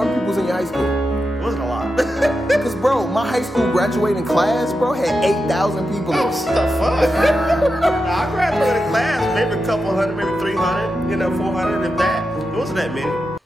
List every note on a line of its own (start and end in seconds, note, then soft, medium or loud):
0.00 0.78 B2 medium
0.00 0.37 G#3 medium
0.00 0.03 B3 medium
0.00 0.60 B3 medium
0.00 0.71 D#4 medium
0.00 0.78 E4 medium
0.00 0.78 F#4 medium
0.00 0.78 B4 medium
0.00 0.74 D#5 medium
0.00 0.78 E5 medium
0.00 0.78 F#5 medium
0.37 0.75 G#3 medium
0.73 2.12 C#2 medium
0.73 1.44 C#4 medium
0.73 1.77 G#4 medium
0.73 1.80 C#5 loud
1.11 1.67 G#3 medium
1.46 2.02 C#4 medium
1.81 2.39 G#3 soft
1.81 2.14 E4 medium
1.81 2.16 E5 medium
2.16 2.74 G#2 medium
2.16 2.87 C#4 medium
2.16 3.17 G#4 medium
2.16 3.21 C#5 medium
2.53 3.08 G#3 soft
2.88 3.42 C#4 medium
3.23 3.56 G#3 soft
3.55 5.04 D#2 medium
3.55 4.24 B3 medium
3.55 4.24 F#4 medium
3.55 4.27 B4 medium
3.92 4.52 F#3 soft
4.29 4.93 D#3 medium
4.29 5.05 D#4 medium
4.29 5.05 B4 medium
4.29 5.08 D#5 medium
4.70 5.31 F#3 soft
5.07 6.44 D#2 medium
5.07 6.09 G#4 medium
5.07 6.10 D#5 medium
5.07 6.13 G#5 loud
5.44 5.99 D#3 medium
5.80 6.34 F#3 medium
6.11 6.47 D#3 medium
6.11 6.44 F#4 medium
6.11 6.46 F#5 medium
6.47 7.79 C#2 medium
6.47 6.95 E4 medium
6.47 6.95 C#5 medium
6.47 6.97 E5 loud
6.82 7.35 E3 medium
6.98 7.14 D#4 medium
6.98 7.14 D#5 medium
7.15 7.69 G#3 medium
7.15 7.79 E4 medium
7.15 7.79 C#5 medium
7.15 7.82 E5 medium
7.51 8.04 E3 soft
7.83 8.38 G#2 medium
7.83 8.48 F#4 medium
7.83 8.52 F#5 loud
8.18 8.72 E3 medium
8.51 9.06 G#3 medium
8.51 9.15 G#4 medium
8.51 9.15 E5 medium
8.51 9.18 G#5 loud
8.87 9.19 E3 medium
9.19 10.54 A1 medium
9.19 10.19 A4 medium
9.19 10.18 F#5 medium
9.19 10.22 A5 loud
9.54 10.09 E3 medium
9.88 10.43 F#3 medium
10.22 10.79 E3 medium
10.22 10.55 B4 medium
10.22 10.57 B5 medium
10.57 11.95 A1 medium
10.57 11.60 C#5 medium
10.57 11.59 A5 medium
10.57 11.63 C#6 loud
10.93 11.50 E2 medium
11.28 11.84 F#3 medium
11.63 11.99 E3 medium
11.63 11.97 D#5 medium
11.63 11.98 D#6 loud
11.98 13.36 A1 medium
11.98 12.99 C#5 medium
11.98 13.03 C#6 loud
12.36 12.90 D#3 medium
12.69 13.26 F#3 medium
13.03 13.38 D#3 soft
13.03 13.38 B4 medium
13.03 13.38 B5 medium